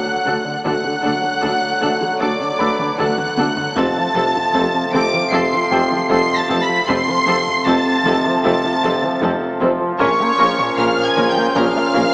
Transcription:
Already playing: sub bass D1, trombone section D3 F#3, french horn section A3 A4, violin section F#5 F#6, grand piano E6
0.06 analog synth bass D2
0.25 cello section D2, tuba D2, double bass section D2, analog synth bass D3, viola section D4 A4, grand piano F#6
0.45 analog synth bass D3
0.65 sub bass D1, analog synth bass D2, cello section D2, double bass section D2, tuba D2, trombone section D3 F#3, french horn section A3 A4, viola section D4 A4, violin section F#5 F#6, taiko
0.84 analog synth bass D3
1.02 cello section D2, tuba D2, double bass section D2, analog synth bass D3, viola section D4 A4
1.22 analog synth bass D2
1.42 analog synth bass D2, double bass section D2, cello section D2, tuba D2, viola section D4 A4, taiko
1.62 analog synth bass D2
1.81 analog synth bass D2, cello section D2, double bass section D2, tuba D2, viola section D4 A4, taiko mid
2.00 analog synth bass D3, taiko mid
2.20 analog synth bass D2, cello section D2, double bass section D2, tuba D2, viola section D4 A4, violin section D5 D6, taiko
2.39 analog synth bass D3
2.59 analog synth bass D2, double bass section D2, tuba D2, cello section D2, viola section D4 A4, grand piano B4 B5
2.79 analog synth bass D3, taiko mid
2.98 analog synth bass D2, double bass section D2, cello section D2, tuba D2, viola section D4 A4, violin section F#5 F#6, taiko mid
3.18 analog synth bass D2, taiko mid
3.37 cello section D2, double bass section D2, tuba D2, analog synth bass D3, viola section D4 A4, taiko high
3.57 analog synth bass D3, taiko low
3.76 double bass section F1, sub bass F1, tuba F1, analog synth bass F2, cello section F2, trombone section C3 F3, viola section C4 A4, french horn section C4 A4, violin section A5 A6, taiko
3.96 analog synth bass F3
4.15 tuba F1, double bass section F1, cello section F2, analog synth bass F3, viola section C4 A4
4.35 analog synth bass F2
4.54 double bass section F1, tuba F1, cello section F2, analog synth bass F2, viola section C4 A4, taiko
4.74 analog synth bass F2
4.93 tuba F1, double bass section F1, cello section F2, analog synth bass F2, viola section C4 A4, violin section D6 D7, taiko mid
5.12 analog synth bass F3, taiko mid
5.32 tuba F1, double bass section F1, cello section F2, analog synth bass F2, viola section C4 A4, violin section C6 C7, taiko
5.52 analog synth bass F3
5.71 tuba F1, double bass section F1, cello section F2, analog synth bass F2, viola section C4 A4, grand piano G4 G5
5.90 analog synth bass F3, taiko mid
6.10 tuba F1, double bass section F1, cello section F2, analog synth bass F2, viola section C4 A4, violin section C6 C7, taiko
6.30 analog synth bass F2
6.36 violin section A5 A6
6.49 tuba F1, double bass section F1, cello section F2, analog synth bass F3, viola section C4 A4
6.63 violin section B5 B6
6.69 analog synth bass F3
6.87 tuba F1, double bass section F1, sub bass F1, cello section F2, analog synth bass F2, trombone section C3 F3, viola section C4 A4, french horn section C4 A4, violin section C6 C7, taiko
7.07 analog synth bass F3
7.27 tuba F1, double bass section F1, cello section F2, analog synth bass F3, viola section C4 A4
7.47 analog synth bass F2
7.66 double bass section F1, tuba F1, analog synth bass F2, cello section F2, viola section C4 A4, violin section A5 A6, taiko
7.86 analog synth bass F2
8.05 tuba F1, double bass section F1, cello section F2, analog synth bass F2, viola section C4 A4, taiko mid
8.25 analog synth bass F3, taiko mid
8.44 tuba F1, double bass section F1, analog synth bass F2, cello section F2, viola section C4 A4, violin section A5 A6, taiko
8.63 analog synth bass F3
8.83 tuba F1, double bass section F1, analog synth bass F2, cello section F2, viola section C4 A4
9.02 analog synth bass F3, taiko mid
9.21 tuba F1, double bass section F1, analog synth bass F2, cello section F2, viola section C4 A4, taiko
9.41 analog synth bass F2
9.61 double bass section F1, tuba F1, cello section F2, analog synth bass F3, viola section C4 A4
9.80 analog synth bass F3
9.99 tuba A#1, double bass section A#1, sub bass A#1, analog synth bass A#2, trombone section A#2, cello section A#2, viola section C#4 A#4, french horn section C#4 A#4, violin section C#5 C#6, taiko
10.20 analog synth bass A#3
10.38 tuba A#1, double bass section A#1, cello section A#2, analog synth bass A#3, viola section C#4 A#4
10.59 analog synth bass A#2
10.77 tuba A#1, double bass section A#1, cello section A#2, analog synth bass A#2, viola section C#4 A#4, violin section F5 F6, taiko
10.97 analog synth bass A#2
11.03 violin section G#5 G#6
11.16 tuba A#1, double bass section A#1, analog synth bass A#2, cello section A#2, viola section C#4 A#4, taiko mid
11.30 violin section G5 G6
11.36 analog synth bass A#3, taiko mid
11.55 tuba A#1, double bass section A#1, analog synth bass A#2, cello section A#2, viola section C#4 A#4, violin section F5 F6, taiko
11.75 analog synth bass A#3
11.94 tuba A#1, double bass section A#1, analog synth bass A#2, cello section A#2, viola section C#4 A#4

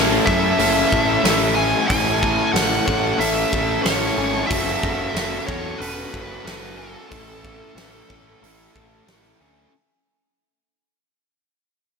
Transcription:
Already playing: picked electric bass A1, overdriven electric guitar A3 C#4 E4 A4
0.25 picked electric bass F#2, overdriven electric guitar C#4 E4 A4, clean electric guitar C#5, lead electric guitar E5, kick
0.58 picked electric bass F#1, overdriven electric guitar A3 C#4 E4 A4, open hi-hat
0.90 picked electric bass A1, overdriven electric guitar C#4 E4 A4, kick
1.23 picked electric bass A1, overdriven electric guitar A3 C#4 E4 A4, snare, open hi-hat
1.54 overdriven electric guitar C#4 E4 A4, lead electric guitar G#5, clean electric guitar G#5
1.87 picked electric bass A1, overdriven electric guitar A3 C#4 E4 A4, lead electric guitar G#5, kick, open hi-hat
2.19 overdriven electric guitar C#4 E4 A4
2.23 kick
2.52 picked electric bass A1, overdriven electric guitar A3 C#4 E4, lead electric guitar F#5, open hi-hat
2.56 overdriven electric guitar A4, snare
2.85 picked electric bass A1, overdriven electric guitar C#4 E4 A4, clean electric guitar C#5, kick
3.17 picked electric bass A1, overdriven electric guitar A3 C#4 E4 A4, lead electric guitar E5, open hi-hat
3.51 picked electric bass A1, overdriven electric guitar C#4 E4 A4, kick
3.82 picked electric bass A1, overdriven electric guitar A3 C#4 E4, lead electric guitar C#5, snare, open hi-hat
3.87 overdriven electric guitar A4
4.15 picked electric bass G#1, overdriven electric guitar C#4 E4 A4, clean electric guitar G#5
4.47 picked electric bass F#1, overdriven electric guitar F#3 C#4 F#4, lead electric guitar E5, kick
4.51 overdriven electric guitar A4, open hi-hat
4.80 picked electric bass F#1, overdriven electric guitar C#4 F#4 A4, kick
5.13 picked electric bass F#1, overdriven electric guitar F#3 C#4 F#4 A4, snare, open hi-hat
5.47 picked electric bass E2, overdriven electric guitar C#4 F#4 A4, lead electric guitar C#5, clean electric guitar C#5, kick
5.78 picked electric bass E1, overdriven electric guitar F#3 C#4 F#4, lead electric guitar B4, open hi-hat
5.83 overdriven electric guitar A4
6.12 picked electric bass F#1, overdriven electric guitar C#4 F#4 A4, kick
6.44 picked electric bass F#1, overdriven electric guitar F#3 C#4 F#4 A4, snare, open hi-hat
6.77 overdriven electric guitar C#4 F#4 A4, lead electric guitar A4, clean electric guitar G#5
7.10 picked electric bass A1, overdriven electric guitar A3 C#4 E4 A4, kick, open hi-hat
7.42 overdriven electric guitar C#4 E4 A4, kick
7.74 picked electric bass A1, overdriven electric guitar A3 C#4 E4 A4, clean electric guitar B4, snare, open hi-hat
8.08 picked electric bass A1, overdriven electric guitar C#4 E4 A4, clean electric guitar C#5, kick
8.41 picked electric bass A1, overdriven electric guitar A3 C#4 E4 A4, open hi-hat
8.73 picked electric bass A1, overdriven electric guitar C#4 E4 A4, kick
9.05 picked electric bass A1, overdriven electric guitar A3 C#4 E4 A4, snare, open hi-hat
9.39 picked electric bass D2, overdriven electric guitar C#4 E4 A4, clean electric guitar G#5

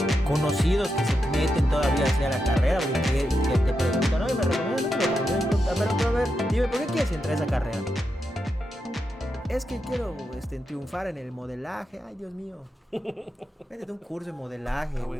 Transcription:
Already playing: string machine G4 G5
0.00 analog synth bass G2, analog polysynth A#3 D4 F4 G4 A5, closed hi-hat
0.10 kick, clap, closed hi-hat
0.24 analog synth bass D2, muted clean electric guitar stroke
0.35 open hi-hat
0.49 analog synth bass G2, closed hi-hat
0.59 clean electric guitar G4 A4 A#4 F5, kick, clap, closed hi-hat
0.85 cross-stick, open hi-hat
0.98 analog synth bass A#2, clean electric guitar G4 A4 A#4 G5, closed hi-hat
1.09 analog polysynth A#3 C4 D4 E4 A4, kick, clap
1.23 cross-stick, closed hi-hat
1.33 analog synth bass C2, clean electric guitar E4 A4 A#4 D5, open hi-hat
1.47 closed hi-hat
1.58 analog synth bass C2, analog polysynth A#3 C4 D4 E4 A5, kick, closed hi-hat
1.72 cross-stick
1.83 analog synth bass C2, clean electric guitar E4 A4 A#4 D5, open hi-hat
1.96 analog synth bass C2, analog polysynth A#3 C4 D4 E4 A5, closed hi-hat
2.07 kick, clap, closed hi-hat
2.21 analog synth bass G2, muted clean electric guitar stroke
2.32 open hi-hat
2.46 analog synth bass C2, closed hi-hat
2.56 clean electric guitar E4 A4 A#4 D5, kick, closed hi-hat
2.71 cross-stick
2.81 clap, open hi-hat
2.95 analog synth bass E2, clean electric guitar E4 A4 A#4 D5, cross-stick, closed hi-hat
3.06 kick, clap
3.20 closed hi-hat
3.30 analog synth bass C2, analog polysynth A#3 C4 D4 E4 A4, open hi-hat
3.44 closed hi-hat
3.54 analog synth bass F2, analog polysynth A3 G4, clean electric guitar F4 G4 A4 E5, kick, closed hi-hat
3.69 cross-stick
3.79 analog synth bass F2, clean electric guitar F4 G4 A4 E5, open hi-hat
3.92 analog synth bass F2, analog polysynth A3 C4 F4 G4, closed hi-hat
4.04 kick, clap, closed hi-hat
4.18 analog synth bass C2, muted clean electric guitar stroke
4.29 open hi-hat
4.43 analog synth bass F2, closed hi-hat
4.53 clean electric guitar F4 G4 A4 E5, clap, closed hi-hat
4.78 cross-stick, open hi-hat
4.92 clean electric guitar F4 G4 A4 E5, closed hi-hat
5.02 analog polysynth A3 C4 F4 G4 E5, clap
5.16 cross-stick, closed hi-hat
5.27 analog synth bass F1, open hi-hat
5.41 analog synth bass C2, closed hi-hat
5.51 analog synth bass G2, analog polysynth A#3 D4 F4 G4 A5, string machine C5 C6, muted clean electric guitar stroke, kick, closed hi-hat, crash
5.65 muted clean electric guitar stroke
5.76 analog synth bass G2, open hi-hat
5.89 analog synth bass G2, analog polysynth A#3 D4 F4 G4 A5, muted clean electric guitar stroke, closed hi-hat
6.00 muted clean electric guitar stroke, kick, clap, closed hi-hat
6.15 analog synth bass D2
6.25 cross-stick, open hi-hat
6.39 analog synth bass G2, clean electric guitar A4 A#4 E5, closed hi-hat
6.50 kick, closed hi-hat
6.64 clean electric guitar A4 A#4 G5
6.74 clap, open hi-hat
6.89 analog synth bass A#2, closed hi-hat
6.99 clean electric guitar A4 A#4 F5, kick, clap
7.13 closed hi-hat
7.24 analog synth bass G2, analog polysynth A#3 D4 F4 G4 A4, open hi-hat
7.38 closed hi-hat
7.48 analog synth bass G2, muted clean electric guitar stroke, kick, closed hi-hat
7.62 muted clean electric guitar stroke
7.73 analog synth bass G2, open hi-hat
7.86 analog synth bass G2, analog polysynth A#3 D4 F4 G4 A5, muted clean electric guitar stroke, closed hi-hat
7.97 muted clean electric guitar stroke, kick, clap, closed hi-hat
8.12 analog synth bass D2
8.22 open hi-hat
8.36 analog synth bass G2, clean electric guitar A4 A#4 F5, closed hi-hat
8.47 kick, clap, closed hi-hat
8.61 clean electric guitar A4 A#4 F5
8.71 open hi-hat
8.85 analog synth bass A#2, closed hi-hat
8.96 analog polysynth A#3 C4 D4 E4 A4, clean electric guitar A4 A#4 F5, kick, clap
9.10 closed hi-hat
9.21 analog synth bass C2, clean electric guitar A4 A#4 D5 E5, open hi-hat
9.34 cross-stick, closed hi-hat
9.45 analog synth bass C2, analog polysynth A#3 C4 D4 E4 A5, kick, closed hi-hat
9.70 analog synth bass C2, open hi-hat
9.83 analog synth bass C2, analog polysynth A#3 C4 D4 E4 A5, closed hi-hat
9.94 kick, clap, closed hi-hat
10.08 analog synth bass G2
10.19 cross-stick, open hi-hat
10.33 analog synth bass C2, closed hi-hat
10.44 kick, closed hi-hat
10.68 clap, open hi-hat
10.82 analog synth bass E2, closed hi-hat
10.92 kick, clap
11.07 closed hi-hat
11.17 analog synth bass C2, analog polysynth A#3 C4 D4 E4 A4, open hi-hat
11.31 closed hi-hat
11.42 analog synth bass F2, analog polysynth A3 C4 E4 F4, kick, closed hi-hat
11.66 analog synth bass F2, open hi-hat
11.80 analog synth bass F2, analog polysynth A3 C4 E4 F4 G4, closed hi-hat
11.91 kick, clap, closed hi-hat
12.05 analog synth bass C2
12.16 open hi-hat
12.30 analog synth bass F2, closed hi-hat
12.40 kick, clap, closed hi-hat
12.65 open hi-hat
12.79 closed hi-hat
12.89 kick, clap
13.04 closed hi-hat
13.14 analog synth bass F1, open hi-hat
13.28 analog synth bass C2, cross-stick, closed hi-hat

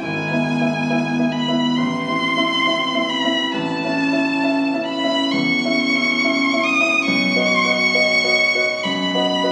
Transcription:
0.03 grand piano G#1, violin G#5
0.31 grand piano B3 E4 E5
0.61 grand piano B3 E4 E5
0.90 grand piano B3 E4 E5
1.19 grand piano B3 E4 E5
1.32 violin B5
1.48 grand piano B3 E4 E5
1.76 grand piano A1, violin C6
2.08 grand piano C4 E4 E5
2.37 grand piano C4 E4 E5
2.67 grand piano C4 E4 E5
2.94 grand piano C4 E4 E5
3.09 violin B5
3.24 grand piano C4 E4 E5
3.52 grand piano A1, violin A5
3.84 grand piano C#4 E4 E5
4.12 grand piano C#4 E4 E5
4.43 grand piano C#4 E4 E5
4.73 grand piano C#4 E4 E5
4.86 violin B5
5.03 grand piano C#4 E4 E5
5.32 grand piano E2, violin C#6
5.64 grand piano C#4 E4 E5
5.94 grand piano C#4 E4 E5
6.23 grand piano C#4 E4 E5
6.53 grand piano C#4 E4 E5
6.63 violin D#6
6.80 grand piano C#4 E4 E5
7.05 grand piano B1, violin C#6
7.36 grand piano F#4 B4 D#5
7.64 grand piano F#4 B4 D#5
7.94 grand piano F#4 B4 D#5
8.24 grand piano F#4 B4 D#5
8.55 grand piano F#4 B4 D#5
8.83 grand piano F#2, violin B5
9.14 grand piano F#4 B4 D#5
9.43 grand piano F#4 B4 D#5

